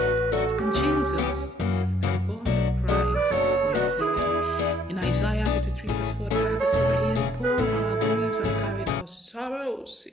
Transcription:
0.00 0.57 A1 medium
0.00 0.10 F#3 medium
0.00 0.10 A3 medium
0.00 0.10 C#4 medium
0.00 0.11 F#4 medium
0.00 0.29 F#4 medium
0.00 0.34 B4 loud
0.32 0.43 D3 medium
0.32 0.43 F#3 medium
0.32 0.44 A3 medium
0.32 0.44 C#4 loud
0.32 0.59 F#4 medium
0.32 0.43 F#4 medium
0.32 0.60 A4 medium
0.59 1.44 C#4 medium
0.59 1.44 G4 medium
0.74 1.43 C#2 medium
0.74 0.96 C#3 medium
0.74 0.96 E3 medium
0.74 0.96 B3 medium
0.74 0.96 C#4 medium
0.74 0.96 G4 medium
1.18 1.29 C#3 medium
1.18 1.29 E3 medium
1.18 1.29 B3 medium
1.18 1.29 C#4 medium
1.18 1.29 G4 medium
1.59 2.28 F#2 medium
1.59 1.81 C#3 medium
1.59 1.81 E3 medium
1.59 1.81 A#3 medium
1.59 1.81 C#4 medium
1.59 1.82 F#4 medium
2.03 2.14 C#3 medium
2.03 2.14 E3 medium
2.03 2.14 A#3 medium
2.03 2.14 C#4 loud
2.03 2.15 F#4 loud
2.45 3.14 B1 medium
2.45 2.67 B2 medium
2.45 2.67 F#3 medium
2.45 2.67 A3 medium
2.45 2.67 D4 medium
2.45 2.67 F#4 medium
2.88 2.99 B2 loud
2.88 3.00 F#3 medium
2.88 3.00 A3 medium
2.88 3.00 D4 loud
2.88 3.14 D4 medium
2.88 3.00 F#4 loud
2.88 3.16 G#4 medium
3.15 3.31 B4 medium
3.15 3.33 D5 loud
3.30 3.99 F#1 medium
3.30 3.52 B2 medium
3.30 3.53 F#3 medium
3.30 3.53 A3 medium
3.30 3.53 D4 medium
3.30 3.53 F#4 medium
3.30 3.73 A4 medium
3.30 3.75 C#5 loud
3.73 3.85 B2 medium
3.73 3.86 F#3 medium
3.73 3.86 A3 medium
3.73 3.86 D4 loud
3.73 4.00 F#4 medium
3.73 3.86 F#4 medium
3.73 4.00 B4 medium
3.99 4.81 E4 medium
3.99 4.82 G#4 medium
4.16 4.85 E2 medium
4.16 4.38 E3 medium
4.16 4.38 B3 medium
4.16 4.38 D4 medium
4.16 4.39 G#4 medium
4.59 4.70 E3 medium
4.59 4.70 B3 medium
4.59 4.71 D4 medium
4.59 4.71 G#4 loud
5.01 5.70 B1 medium
5.01 5.23 E3 medium
5.01 5.23 B3 medium
5.01 5.24 D4 medium
5.01 5.24 G#4 medium
5.45 5.56 E3 medium
5.45 5.56 B3 loud
5.45 5.57 D4 loud
5.45 5.57 G#4 loud
5.87 6.56 A1 medium
5.87 6.09 C#3 medium
5.87 6.09 E3 medium
5.87 6.09 A3 medium
5.87 6.09 C#4 medium
5.87 6.10 G#4 medium
6.30 6.42 C#3 medium
6.30 6.42 E3 medium
6.30 6.42 A3 medium
6.30 6.42 C#4 loud
6.30 6.57 E4 medium
6.30 6.42 G#4 loud
6.30 6.57 A4 medium
6.58 7.12 A4 medium
6.58 7.13 C#5 loud
6.73 7.41 E1 medium
6.73 6.94 C#3 medium
6.73 6.94 E3 medium
6.73 6.94 A3 medium
6.73 6.95 C#4 medium
6.73 6.95 G#4 medium
7.15 7.27 C#3 medium
7.15 7.27 E3 medium
7.15 7.27 A3 loud
7.15 7.27 C#4 medium
7.15 7.27 G#4 loud
7.44 7.58 G#4 medium
7.44 7.61 B4 medium
7.58 8.26 A1 medium
7.58 7.79 C#3 medium
7.58 7.80 E3 medium
7.58 7.80 A3 medium
7.58 7.80 C#4 medium
7.58 8.87 E4 medium
7.58 7.80 G#4 medium
7.58 8.87 A4 medium
8.01 8.12 C#3 medium
8.01 8.12 E3 medium
8.01 8.13 A3 medium
8.01 8.13 C#4 loud
8.01 8.13 G#4 loud
8.43 8.80 G#1 medium
8.43 8.65 C#3 medium
8.43 8.66 E3 medium
8.43 8.65 A3 medium
8.43 8.65 C#4 medium
8.43 8.66 G#4 medium
8.86 9.02 A1 medium
8.86 8.98 C#3 medium
8.86 8.98 E3 medium
8.86 8.98 A3 medium
8.86 8.98 C#4 loud
8.86 8.98 G#4 loud

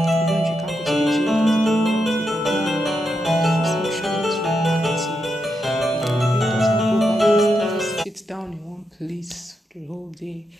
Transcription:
0.00 0.52 E3 medium
0.07 0.27 E5 medium
0.28 0.61 D5 medium
0.68 0.87 C5 medium
0.86 1.15 D3 medium
0.86 2.42 D4 soft
0.86 1.06 D5 medium
1.07 1.46 C5 medium
1.27 2.13 A3 medium
1.47 1.67 B4 medium
1.66 1.86 A4 medium
1.86 2.06 C5 medium
2.06 2.26 B4 medium
2.27 2.46 A4 medium
2.45 2.74 G3 medium
2.45 5.58 D4 soft
2.45 2.66 B4 medium
2.66 2.86 C5 medium
2.86 3.14 F#3 medium
2.86 3.05 D5 medium
3.06 3.25 C5 medium
3.25 3.53 E3 medium
3.25 3.45 B4 medium
3.44 3.84 A4 medium
3.64 3.93 F#3 medium
3.84 4.05 B4 medium
4.04 4.33 G3 medium
4.04 4.24 G4 medium
4.23 4.58 A4 medium
4.44 4.73 E3 medium
4.65 4.84 B4 medium
4.84 5.40 D3 medium
4.84 5.24 A4 medium
5.23 5.43 B4 medium
5.44 5.63 D5 medium
5.63 5.91 C3 medium
5.63 5.82 C5 medium
5.82 6.15 D5 medium
6.02 6.30 B2 medium
6.20 6.41 E5 medium
6.41 6.70 A2 medium
6.41 6.61 F#5 medium
6.60 7.00 E5 medium
6.79 7.08 A3 medium
7.01 7.20 D5 medium
7.20 7.48 G#3 medium
7.20 8.05 E4 soft
7.20 7.39 E5 medium
7.39 7.72 D5 medium
7.60 7.88 F#3 medium
7.79 7.98 C5 medium
7.98 8.05 E3 medium
7.98 8.05 B4 medium

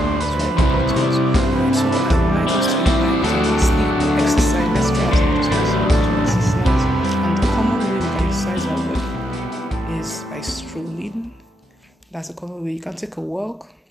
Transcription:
0.00 0.47 D2 medium
0.00 0.19 D3 medium
0.00 0.19 G3 medium
0.00 0.18 A3 medium
0.00 0.18 D4 medium
0.00 0.22 C5 medium
0.20 0.91 B4 medium
0.20 closed hi-hat medium
0.20 tambourine medium
0.39 closed hi-hat medium
0.57 0.89 C2 medium
0.57 2.46 C3 medium
0.57 2.46 G3 medium
0.57 2.46 C4 loud
0.57 2.46 E4 loud
0.57 kick medium
0.57 closed hi-hat medium
0.57 tambourine medium
0.91 0.97 C#5 medium
0.96 1.34 C3 medium
0.96 1.37 D5 medium
0.96 closed hi-hat medium
0.96 tambourine soft
1.34 1.95 G2 medium
1.34 1.55 C5 medium
1.34 kick loud
1.34 snare loud
1.34 closed hi-hat medium
1.34 tambourine medium
1.55 1.69 B4 medium
1.71 1.74 B4 medium
1.71 closed hi-hat medium
1.71 tambourine medium
1.76 3.22 E3 medium
1.76 3.22 D4 medium
1.76 1.94 A4 medium
1.92 2.10 B4 medium
1.92 snare soft
1.92 closed hi-hat medium
2.10 2.41 E2 medium
2.10 2.31 A4 medium
2.10 kick loud
2.10 closed hi-hat medium
2.32 3.03 G4 medium
2.47 2.83 C3 medium
2.47 2.84 G3 medium
2.47 2.84 C4 medium
2.47 2.83 E4 medium
2.47 closed hi-hat medium
2.47 tambourine medium
2.68 closed hi-hat medium
2.84 3.21 C3 medium
2.84 3.22 G3 medium
2.84 3.22 C4 medium
2.84 3.22 E4 medium
2.84 kick loud
2.84 snare loud
2.84 closed hi-hat medium
2.84 tambourine medium
3.22 3.85 D2 loud
3.22 5.10 D3 medium
3.22 5.11 F#3 loud
3.22 4.34 F#3 medium
3.22 5.12 A3 loud
3.22 4.34 A3 medium
3.22 5.12 D4 medium
3.22 closed hi-hat medium
3.22 tambourine medium
3.26 4.35 D4 medium
3.44 closed hi-hat medium
3.62 kick loud
3.62 closed hi-hat medium
3.62 tambourine medium
3.99 4.30 D2 medium
3.99 closed hi-hat medium
4.19 closed hi-hat medium
4.36 4.63 A4 medium
4.36 kick loud
4.36 snare loud
4.36 closed hi-hat medium
4.36 tambourine medium
4.59 4.88 B4 medium
4.75 5.06 C2 medium
4.75 closed hi-hat medium
4.85 5.13 D5 loud
4.95 snare soft
4.95 closed hi-hat medium
5.11 5.29 D2 medium
5.11 5.49 D3 medium
5.11 5.49 F#3 medium
5.11 5.49 A3 medium
5.11 5.49 D4 medium
5.11 5.52 C5 loud
5.11 kick loud
5.11 closed hi-hat medium
5.11 tambourine soft
5.50 5.82 A1 medium
5.50 6.26 D3 medium
5.50 6.26 F#3 medium
5.50 6.25 A3 medium
5.50 6.25 D4 medium
5.50 5.87 B4 medium
5.50 closed hi-hat medium
5.50 tambourine medium
5.90 6.25 A1 medium
5.90 6.63 A4 medium
5.90 kick loud
5.90 snare medium
5.90 tambourine medium
6.27 6.62 B1 medium
6.27 mid tom medium
6.47 floor tom medium
6.65 6.97 C2 medium
6.65 7.79 C3 medium
6.65 12.72 G3 medium
6.65 9.68 B3 medium
6.65 12.72 E4 medium
6.65 9.68 G4 medium
6.65 9.68 B4 medium
6.65 kick loud
6.65 crash medium
6.65 tambourine medium
7.03 8.17 G3 medium
7.03 closed hi-hat medium
7.42 7.73 G2 medium
7.42 9.31 B3 medium
7.42 kick loud
7.42 snare loud
7.42 closed hi-hat medium
7.42 tambourine medium
7.80 8.55 C3 medium
7.80 closed hi-hat medium
7.80 tambourine medium
8.00 8.30 E2 medium
8.00 snare soft
8.00 closed hi-hat medium
8.18 8.93 G3 medium
8.18 kick medium
8.18 closed hi-hat medium
8.18 tambourine soft
8.56 8.88 E2 medium
8.56 9.71 C3 medium
8.56 closed hi-hat medium
8.56 tambourine medium
8.77 closed hi-hat medium
8.94 9.71 G3 medium
8.94 kick loud
8.94 snare loud
8.94 closed hi-hat medium
8.94 tambourine medium
9.14 9.45 B1 medium
9.32 9.71 B3 medium
9.32 closed hi-hat medium
9.32 tambourine medium
9.52 closed hi-hat medium
9.71 10.02 A1 medium
9.71 11.62 A2 medium
9.71 12.75 A3 medium
9.71 12.74 A4 medium
9.71 12.74 C5 medium
9.71 kick medium
9.71 closed hi-hat medium
9.71 tambourine medium
10.09 11.23 A3 medium
10.09 closed hi-hat medium
10.47 10.78 E2 medium
10.47 12.38 C4 medium
10.47 kick loud
10.47 snare loud
10.47 closed hi-hat medium
10.47 tambourine medium
10.86 11.61 E3 medium
10.86 closed hi-hat medium
10.86 tambourine medium
11.05 11.35 C2 medium
11.05 closed hi-hat medium
11.24 11.99 A3 medium
11.24 kick medium
11.24 closed hi-hat medium
11.24 tambourine soft
11.62 11.93 C2 medium
11.62 12.77 E3 medium
11.62 closed hi-hat medium
11.62 tambourine medium
12.00 12.76 A3 medium
12.00 kick medium
12.00 snare soft
12.00 tambourine medium
12.20 12.50 A2 medium
12.39 12.77 C4 medium
12.39 snare medium
12.39 tambourine medium
12.59 snare medium

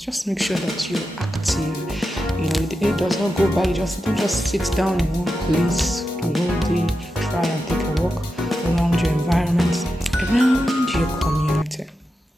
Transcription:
0.41 snare medium
0.55 snare medium
0.68 snare medium
0.95 snare medium
1.21 mid tom medium
1.36 mid tom medium
1.48 1.60 F#1 loud
1.48 1.91 F#3 medium
1.48 1.91 C#4 medium
1.48 1.91 F4 medium
1.48 1.91 A#4 medium
1.48 kick loud
1.48 closed hi-hat medium
1.62 closed hi-hat medium
1.75 closed hi-hat medium
1.90 2.00 G#1 medium
1.90 closed hi-hat medium
2.03 snare loud
2.16 2.27 F#1 loud
2.16 2.58 F#3 loud
2.16 2.58 C#4 medium
2.16 2.58 F4 medium
2.16 2.58 A#4 loud
2.16 closed hi-hat soft
2.29 2.62 F#2 loud
2.29 kick medium
2.29 closed hi-hat medium
2.44 closed hi-hat soft
2.56 kick medium
2.56 closed hi-hat medium
2.70 closed hi-hat soft
2.83 3.05 F#1 medium
2.83 3.17 F#3 medium
2.83 3.17 C#4 medium
2.83 3.17 F4 medium
2.83 3.17 A#4 loud
2.83 closed hi-hat medium
2.98 closed hi-hat medium
3.11 snare loud
3.25 closed hi-hat soft
3.37 3.59 F1 medium
3.37 3.80 F#3 medium
3.37 3.80 C#4 medium
3.37 3.80 F4 medium
3.37 3.80 A#4 loud
3.37 closed hi-hat medium
3.52 closed hi-hat medium
3.64 3.97 F#1 loud
3.64 kick loud
3.64 closed hi-hat medium
3.78 closed hi-hat soft
3.91 closed hi-hat medium
4.05 4.16 G#1 medium
4.05 4.39 F#3 medium
4.05 4.39 C#4 medium
4.05 4.39 F4 medium
4.05 4.39 A#4 medium
4.05 closed hi-hat soft
4.19 snare loud
4.33 4.43 A#1 medium
4.33 closed hi-hat soft
4.46 kick medium
4.46 closed hi-hat medium
4.59 4.70 F#1 medium
4.59 5.01 F#3 medium
4.59 5.01 C#4 medium
4.59 5.01 F4 medium
4.59 5.01 A#4 medium
4.59 closed hi-hat medium
4.72 kick medium
4.72 closed hi-hat medium
4.86 closed hi-hat medium
4.99 5.21 F1 medium
4.99 kick medium
4.99 closed hi-hat medium
5.14 closed hi-hat medium
5.26 5.54 F#3 medium
5.26 5.54 C#4 medium
5.26 5.54 F4 medium
5.26 5.53 A#4 loud
5.26 snare loud
5.41 5.51 F#1 medium
5.41 closed hi-hat soft
5.53 5.65 G#1 medium
5.53 6.30 G#3 medium
5.53 6.30 B3 medium
5.53 6.30 F#4 medium
5.53 6.30 A#4 loud
5.53 closed hi-hat medium
5.68 5.78 G1 loud
5.68 closed hi-hat soft
5.81 5.92 G#1 loud
5.81 kick loud
5.81 closed hi-hat medium
5.95 closed hi-hat soft
6.07 closed hi-hat medium
6.22 6.32 A#1 medium
6.22 closed hi-hat medium
6.35 snare loud
6.49 6.59 G#1 medium
6.49 6.90 G#3 loud
6.49 6.90 B3 medium
6.49 6.90 F#4 medium
6.49 6.90 G#4 loud
6.49 closed hi-hat soft
6.62 6.94 G#2 medium
6.62 kick medium
6.62 closed hi-hat medium
6.76 closed hi-hat medium
6.89 kick medium
6.89 closed hi-hat medium
7.03 closed hi-hat soft
7.16 7.37 G#1 medium
7.16 7.50 G#3 medium
7.16 7.50 B3 medium
7.16 7.50 F#4 medium
7.16 7.50 A#4 loud
7.16 closed hi-hat medium
7.30 closed hi-hat medium
7.44 snare loud
7.58 closed hi-hat soft
7.70 7.91 G1 medium
7.70 8.12 G#3 loud
7.70 8.13 B3 medium
7.70 8.13 F#4 medium
7.70 8.13 A#4 medium
7.70 closed hi-hat medium
7.84 closed hi-hat soft
7.97 8.29 G#1 loud
7.97 kick loud
7.97 closed hi-hat medium
8.11 closed hi-hat medium
8.24 closed hi-hat medium
8.38 8.48 A#1 medium
8.38 8.71 G#3 medium
8.38 8.71 B3 medium
8.38 8.71 F#4 medium
8.38 8.72 A#4 medium
8.38 closed hi-hat soft
8.51 snare loud
8.65 8.75 B1 medium
8.65 closed hi-hat soft
8.78 kick medium
8.78 closed hi-hat medium
8.92 9.02 A#1 medium
8.92 9.33 G#3 medium
8.92 9.33 B3 medium
8.92 9.34 F#4 medium
8.92 9.34 B4 loud
8.92 closed hi-hat medium
9.05 kick medium
9.05 closed hi-hat medium
9.19 closed hi-hat soft
9.32 9.53 G#1 medium
9.32 kick medium
9.32 closed hi-hat medium
9.47 closed hi-hat medium
9.58 9.70 D#2 loud
9.58 9.93 G#3 medium
9.58 9.93 B3 medium
9.58 9.93 F#4 medium
9.58 9.93 A#4 medium
9.58 snare loud
9.74 closed hi-hat soft
9.86 9.97 E1 medium
9.86 closed hi-hat medium
10.00 10.10 F1 loud
10.00 closed hi-hat soft
10.13 10.34 F#1 loud
10.13 10.39 F#6 loud
10.13 kick loud
10.13 crash medium
10.27 10.68 F#3 medium
10.27 10.69 C#4 medium
10.27 10.69 F4 medium
10.27 10.69 A#4 medium
10.27 closed hi-hat medium
10.40 10.68 F6 loud
10.40 closed hi-hat medium
10.54 10.64 F#1 medium
10.54 closed hi-hat medium
10.68 11.18 D#6 medium
10.68 snare loud
10.82 closed hi-hat soft
10.94 11.15 F1 loud
10.94 11.28 F#3 medium
10.94 11.28 C#4 medium
10.94 11.28 F4 medium
10.94 11.28 G#4 medium
10.94 kick medium
10.94 open hi-hat medium
11.09 closed hi-hat medium
11.21 11.42 F#1 loud
11.21 11.62 C#6 loud
11.21 kick loud
11.21 closed hi-hat medium
11.35 closed hi-hat medium
11.48 11.62 G#1 medium
11.48 11.62 F#3 medium
11.48 11.62 C#4 medium
11.48 11.62 F4 medium
11.48 11.62 G#4 medium
11.48 closed hi-hat medium

